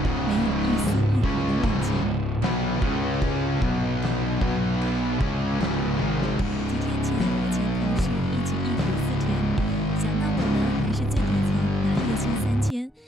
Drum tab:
CC |x---x---x---x---|x---x---x---x---|x---------------|----------------|
HH |----------------|----------------|----o---o---o---|o---o---o---o---|
SD |----o-------o---|----o-------o--o|----o--o----o---|----o-------o---|
T1 |----------------|--------------o-|----------------|----------------|
BD |o-----o-o-----o-|o-o---o---o-----|o-------o-------|o-------o-------|